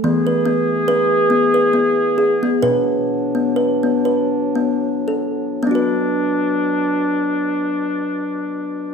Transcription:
0.04 E3 B3 G#4
0.27 B4
0.45 B3
0.88 B4
1.30 B3
1.54 B4
1.73 B3
2.18 G#4
2.43 B3
2.62 B2 F#3 D4 B4
3.35 B3
3.56 B4
3.83 B3
4.05 B4
4.55 B3
5.08 A4
5.63 B2 F#3 B3 D4
5.67 D4
5.71 F#4
5.75 B4

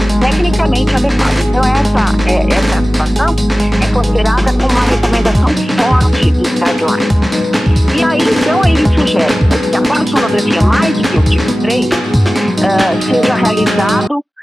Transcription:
Already playing: G#1 F#3 G#3 B3 D#4 F#4 G#4
0.09 G#3, closed hi-hat, tambourine
0.21 snare, tambourine
0.31 D#4, snare, closed hi-hat, tambourine
0.43 tambourine
0.53 G#4, closed hi-hat, tambourine
0.65 tambourine
0.75 closed hi-hat, tambourine
0.87 snare, tambourine
0.97 B3, closed hi-hat, tambourine
1.09 snare, tambourine
1.19 snare, closed hi-hat, tambourine
1.25 snare, closed hi-hat
1.31 snare, closed hi-hat, tambourine
1.36 snare, closed hi-hat
1.41 G#4, closed hi-hat, tambourine
1.53 tambourine
1.63 G#3, closed hi-hat, tambourine
1.75 snare, tambourine
1.85 G#3, closed hi-hat, tambourine
1.97 F#3, snare, tambourine
2.06 D#4, closed hi-hat, tambourine
2.19 snare, tambourine
2.28 G#4, closed hi-hat, tambourine
2.40 tambourine
2.50 snare, closed hi-hat, tambourine
2.56 snare, closed hi-hat
2.62 snare, closed hi-hat, tambourine
2.67 snare, closed hi-hat
2.72 B3, closed hi-hat, tambourine
2.84 tambourine
2.94 snare, closed hi-hat, tambourine
3.06 closed hi-hat, tambourine
3.16 G#4, closed hi-hat, tambourine
3.28 closed hi-hat, tambourine
3.38 G#3, closed hi-hat, tambourine
3.50 snare, tambourine
3.60 G#3, closed hi-hat, tambourine
3.72 F#3, snare, tambourine
3.82 D#4, snare, closed hi-hat, tambourine
3.94 tambourine
4.03 G#4, closed hi-hat, tambourine
4.15 tambourine
4.25 closed hi-hat, tambourine
4.37 snare, tambourine
4.47 B3, closed hi-hat, tambourine
4.59 snare, tambourine
4.69 snare, closed hi-hat, tambourine
4.76 snare, closed hi-hat
4.81 snare, closed hi-hat, tambourine
4.87 snare, closed hi-hat
4.91 G#4, snare, closed hi-hat, tambourine
5.03 snare, closed hi-hat, tambourine
5.13 F#3, snare, closed hi-hat, tambourine
5.25 G#3, snare, closed hi-hat
5.35 G#3 D#4 F#4 B4, kick, closed hi-hat, tambourine
5.47 F#3, snare, tambourine
5.57 D#4, closed hi-hat, tambourine
5.69 snare, tambourine
5.79 G#4, snare, clap, closed hi-hat, tambourine
5.90 kick, tambourine
6.00 kick, closed hi-hat, tambourine
6.12 snare, tambourine
6.22 B3, kick, closed hi-hat, tambourine
6.34 tambourine
6.44 snare, closed hi-hat, tambourine
6.56 closed hi-hat, tambourine
6.66 G#4, snare, clap, closed hi-hat, tambourine
6.78 closed hi-hat, tambourine
6.88 G#3, closed hi-hat, tambourine
7.00 snare, tambourine
7.10 G#3, kick, closed hi-hat, tambourine
7.22 F#3, snare, tambourine
7.32 D#4, snare, closed hi-hat, tambourine
7.44 tambourine
7.54 G#4, snare, clap, closed hi-hat, tambourine
7.66 kick, tambourine
7.76 kick, closed hi-hat, tambourine
7.88 snare, tambourine
7.98 B3, closed hi-hat, tambourine
8.10 tambourine
8.20 snare, closed hi-hat, tambourine
8.25 snare, closed hi-hat
8.32 snare, closed hi-hat, tambourine
8.36 snare, closed hi-hat
8.41 G#4, snare, clap, closed hi-hat, tambourine
8.53 tambourine
8.63 G#3, kick, closed hi-hat, tambourine
8.75 snare, tambourine
8.85 G#3, kick, closed hi-hat, tambourine
8.97 F#3, snare, tambourine
9.07 D#4, closed hi-hat, tambourine
9.19 snare, tambourine
9.29 G#4, snare, clap, closed hi-hat, tambourine
9.41 kick, tambourine
9.51 snare, closed hi-hat, tambourine
9.63 closed hi-hat, tambourine
9.73 B3, closed hi-hat, tambourine
9.85 snare, closed hi-hat, tambourine
9.95 closed hi-hat, tambourine
10.07 closed hi-hat, tambourine
10.17 G#4, snare, clap, closed hi-hat, tambourine
10.29 closed hi-hat, tambourine
10.38 G#3, closed hi-hat, tambourine
10.50 snare, tambourine
10.60 G#3, kick, closed hi-hat, tambourine
10.72 F#3, snare, tambourine
10.82 D#4, snare, closed hi-hat, tambourine
10.94 tambourine
11.04 G#4, snare, clap, closed hi-hat, tambourine
11.16 kick, tambourine
11.26 kick, closed hi-hat, tambourine
11.38 snare, tambourine
11.48 B3, closed hi-hat, tambourine
11.60 tambourine
11.70 closed hi-hat, tambourine
11.82 closed hi-hat, tambourine
11.92 G#4, snare, clap, closed hi-hat, tambourine
12.04 tambourine
12.13 G#3, kick, closed hi-hat, tambourine
12.26 snare, tambourine
12.35 G#3 D#5, snare, closed hi-hat, tambourine
12.47 F#3, tambourine
12.57 D#4, closed hi-hat, tambourine
12.69 tambourine
12.79 G#4, snare, clap, closed hi-hat, tambourine
12.91 tambourine
13.01 closed hi-hat, tambourine
13.13 tambourine
13.23 G#3, snare, closed hi-hat, tambourine
13.35 F#3, tambourine
13.45 D#4, closed hi-hat, tambourine
13.57 closed hi-hat, tambourine
13.67 G#4, snare, clap, closed hi-hat, tambourine
13.79 closed hi-hat, tambourine
13.89 closed hi-hat, tambourine
14.01 tambourine

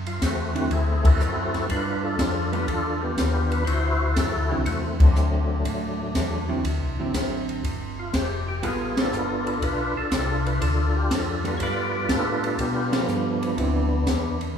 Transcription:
Already playing: F#2
0.06 F4, ride
0.21 E2 A3 C4 F#4, kick, snare, hi-hat pedal, ride
0.55 D3 F#3 C4 E4, ride
0.71 D2 C4 E4 G#4, kick, ride
1.05 C4 F#4 A4, kick, ride
1.19 F#2, hi-hat pedal
1.54 snare, ride
1.69 G2 D4 F4 B4, kick, ride
2.03 D4 F4 A4
2.19 F2, kick, snare, hi-hat pedal, ride
2.52 G3 B3 F4 A4 B4, ride
2.68 E2 D4 F4 A4, kick, ride
3.02 B3 D4 G4
3.17 D#2, kick, snare, hi-hat pedal, ride
3.50 B4, ride
3.65 D2 E4 F#4 C5, kick, ride
4.14 F#2 A4, kick, snare, hi-hat pedal, ride
4.33 D2
4.49 C2 D3 F#3 C4 E4 G#4
4.66 E2 A3 C4 F#4, kick, ride
5.00 F#3 A3 D4, kick, ride
5.15 D2, hi-hat pedal
5.65 A2, kick, ride
6.15 E2, kick, snare, hi-hat pedal, ride
6.48 D3 F#3 C4 E4
6.64 D2, kick, ride
6.80 C2
6.96 A1 D3 F#3
7.00 C4 E4
7.14 A1, kick, snare, hi-hat pedal, ride
7.49 ride
7.64 G1, kick, ride
7.99 F4
8.13 F1 G4, kick, snare, hi-hat pedal, ride
8.48 G4
8.63 A1 G3 B3 F4 G#4 A4, kick, ride
8.97 D4 F4 A4, snare, ride
9.12 G1, hi-hat pedal
9.47 ride
9.62 B1 D4 F4 B4, kick, ride
9.96 B1 D4 F4 A4
10.11 C2, kick, snare, hi-hat pedal, ride
10.46 B4, ride
10.61 D2 D4 F4 A4, kick, ride
10.96 G4
11.10 F2 A4, kick, snare, hi-hat pedal, ride
11.44 G3 B3 F4 A4 B4, ride
11.57 G2 C#5, kick, ride
11.63 F4 B4 D5
12.08 A2 G3 B3 D4 F4 A4, kick, snare, hi-hat pedal, ride
12.44 ride
12.59 B2 B3 D4 G4, kick, ride
12.92 F3 G3 B3 D4 F4 A4, snare, ride
13.07 G2, hi-hat pedal
13.43 ride
13.57 D2 D3 F#3 C4 E4, kick, ride
14.07 E2, kick, snare, hi-hat pedal, ride
14.41 ride

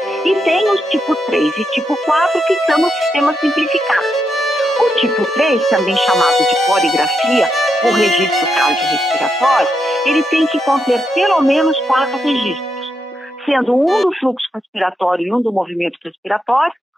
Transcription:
0.02 G3 B4
0.33 E5
0.65 D5
0.82 C#5
0.98 B4
1.32 D5
1.68 C#5
1.87 B4
2.03 E5
2.69 F#5
3.00 E5
3.19 C#5
3.34 D5
3.66 C#5
3.83 B4
3.99 A4
4.13 C#5
4.28 D5
4.59 C#5
4.76 B4
4.91 A4
5.24 D5
5.58 C#5
5.78 B4
5.91 B4 F#5
6.56 G5
6.88 F#5
7.18 E5
7.52 D5
7.67 C#5
7.83 F4 F5
8.32 F#5
8.48 G#5
8.79 F#5
9.10 E5
9.43 D5
9.59 C#5
9.74 B4
10.07 D5
10.41 E5
10.59 G5
10.76 F#5
11.10 C#5
11.45 C#5
11.79 B3 B4
13.88 B3 D5

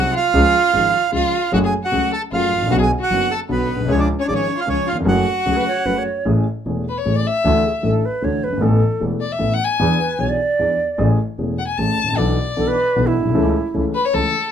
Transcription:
Already playing: C2 C3 F#3 C4 D#4 F#4 G#4 F#5
0.14 F4 F5
0.34 C#2 C#3 F3 G#3 C#4 G#4
0.73 G#1 G#2 F3 G#3 C#4 G#4
1.12 C#2 C#3 F3 G#3 C#4 F4 G#4 F5
1.52 F#1 F#2 F#3 A3 C#4 F#4 G#4 F#5
1.64 G#4 G#5
1.84 F#4 F#5
1.92 C#2 C#3 F#3 A3 C#4 G#4
2.12 A4 A5
2.32 F#1 F#2 F#3 A3 C#4 F4 G#4 F5
2.53 A1
2.57 G#1
2.62 A1
2.67 A#1 B1 B2 D3 B3 C#4 F#4
2.72 B1 F#4 F#5
2.78 G#4
2.83 G#5
3.00 F#4 F#5
3.11 F#1 F#2 D3 B3 C#4 F#4
3.31 A4 A5
3.49 B1 B2 D3 B3 C#4 F#4 B4
3.70 B1
3.76 A#1
3.80 B1
3.85 C2 C#2 C#3 F3 G#3 C#4 G#4
3.89 C#2 C#5
3.98 D4 D5
4.19 C#4 C#5
4.25 G#1 G#2 F3 G#3 C#4 D4 G#4 D5
4.29 G#1 C#4
4.35 C#5
4.57 F4 F5
4.67 C#2 C#3 F3 G#3 C#4 G#4 C#5
4.87 F4 F5
4.92 D#2 E2
5.00 F2
5.05 F#1 F#2 F#3 A3 C#4 F#4 G#4 F#5
5.46 C#2 C#3 F#3 A3 C#4 G#4
5.57 B4
5.68 C#5
5.85 F#1 F#2 F#3 A3 C#4 G#4 B4
5.98 C#5
6.25 A1 A2 E3 A3 C#4 G#4
6.66 E1 E2 E3 A3 C#4 G#4
6.89 B4
6.98 C#5
7.05 A1 A2 E3 A3 C#4 G#4
7.15 D5
7.27 E5
7.44 D2 D3 E3 A3 D4 A4
7.65 G#4
7.83 A1 A2 E3 A3 D4 A4
8.05 B4
8.22 D2 D3 E3 A3 D4 A4 C#5
8.44 F#1 G1 B4
8.53 G1
8.57 G#1 A2 E3 A3 B3
8.61 A1 A4
9.00 E1 E2 E3 A3 B3 A4
9.21 D5
9.32 E5
9.39 A1 A2 E3 A3 B3 A4
9.54 F#5
9.64 G#5
9.79 E2 E3 B3 D4 G#4
9.99 B4
10.18 B1 B2 E3 B3 D4 G#4 C#5
10.29 D5
10.59 E2 E3 B3 D4 G#4
10.98 A1 A2 E3 A3 C#4 G#4
11.38 E1 E2 E3 A3 C#4 G#4
11.58 F#5
11.67 G#5
11.78 A1 A2 E3 A3 C#4 G#4 A5
11.98 A1
12.03 G#1 A1
12.12 A#1
12.17 B1 B2 E3 B3 D4 A4 D5
12.57 B1 B2 E3 B3 D4 A4
12.68 B4
12.96 B1 B2 E3 B3 D4 A4
13.07 E4
13.17 A#1 B1
13.25 B1
13.29 C2
13.35 C#2 C#3 E3 A3 C#4 A4
13.74 C#2 C#3 E3 A3 C#4 A4
13.94 B4
14.05 C#5
14.14 C#2 C#3 E3 A3 C#4 A4

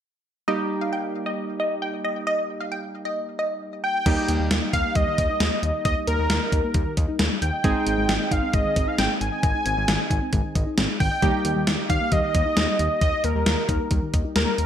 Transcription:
0.48 G3 A#3 D#4 G4 D#5
0.81 F5
0.93 G5
1.26 D#5
1.60 D#5
1.82 G5
2.05 D#5
2.27 D#5
2.60 F5
2.72 G5
3.05 D#5
3.39 D#5
3.84 G5
4.06 D#2 G3 A#3 D#4 G4 D#5, kick, closed hi-hat, crash
4.17 D#4
4.28 D#2 A#3, closed hi-hat
4.40 D#2 G3
4.51 D#2 D#3, snare, closed hi-hat
4.62 D#5
4.73 D#2 D#4 F5, kick, closed hi-hat
4.84 A#3
4.95 D#2 G3 D#5, kick, closed hi-hat
5.07 D#3
5.18 D#2 D#5, kick, closed hi-hat
5.29 D#4
5.40 D#2 A#3, snare, closed hi-hat
5.52 G3
5.63 D#2 D#3, closed hi-hat
5.74 D#5
5.85 D#2 D#5, kick, closed hi-hat
5.96 D#4
6.07 D#2 A#3 A#4, closed hi-hat
6.19 D#2 G3
6.30 D#2 D#3, snare, closed hi-hat
6.41 D#5
6.52 D#2 D#4, kick, closed hi-hat
6.63 A#3
6.74 D#2 G3, kick, closed hi-hat
6.86 D#3
6.97 D#2 D#5, kick, closed hi-hat
7.08 D#4
7.19 D#2 A#3, snare, closed hi-hat
7.31 G3
7.42 D#2 D#3 G5, closed hi-hat
7.53 D#5
7.64 G#1 G#3 C4 D#4 G#4 D#5, kick, closed hi-hat
7.75 D#4
7.87 G#1 C4, closed hi-hat
7.98 G#1 G#3
8.09 G#1 D#3, snare, closed hi-hat
8.20 D#5
8.31 G#1 D#4 F5, kick, closed hi-hat
8.43 C4
8.53 G#1 G#3 D#5, kick, closed hi-hat
8.65 D#3
8.76 G#1 D#5, kick, closed hi-hat
8.87 D#4 F5
8.98 G#1 C4 G5, snare, closed hi-hat
9.10 G#3
9.21 G#1 D#3 G#5, closed hi-hat
9.32 D#5
9.43 G#1 D#5, kick, closed hi-hat
9.54 D#4
9.66 G#1 C4, closed hi-hat
9.77 G#1 G#3
9.88 G#1 D#3, snare, closed hi-hat
9.99 D#5
10.10 G#1 D#4, kick, closed hi-hat
10.22 C4
10.33 G#1 G#3, kick, closed hi-hat
10.44 D#3
10.55 G#1 D#5, kick, closed hi-hat
10.66 D#4
10.78 G#1 C4, snare, closed hi-hat
10.89 G#3
11.00 G#1 D#3 G5, kick, open hi-hat
11.11 D#5
11.22 D#2 G3 A#3 D#4 G4 D#5, kick, closed hi-hat
11.34 D#4
11.45 D#2 A#3, closed hi-hat
11.56 D#2 G3
11.67 D#2 D#3, snare, closed hi-hat
11.78 D#5
11.90 D#2 D#4 F5, kick, closed hi-hat
12.01 A#3
12.12 D#2 G3 D#5, kick, closed hi-hat
12.23 D#3
12.34 D#2 D#5, kick, closed hi-hat
12.46 D#4
12.57 D#2 A#3, snare, closed hi-hat
12.68 G3
12.79 D#2 D#3, closed hi-hat
12.90 D#5
13.01 D#2 D#5, kick, closed hi-hat
13.13 D#4
13.24 D#2 A#3 A#4, closed hi-hat
13.35 D#2 G3
13.46 D#2 D#3, snare, closed hi-hat
13.58 D#5
13.69 D#2 D#4, kick, closed hi-hat
13.80 A#3
13.91 D#2 G3, kick, closed hi-hat
14.02 D#3
14.13 D#2 D#5, kick, closed hi-hat
14.25 D#4
14.36 D#2 A#3 A#4, snare, closed hi-hat
14.47 G3
14.58 D#2 D#3, closed hi-hat

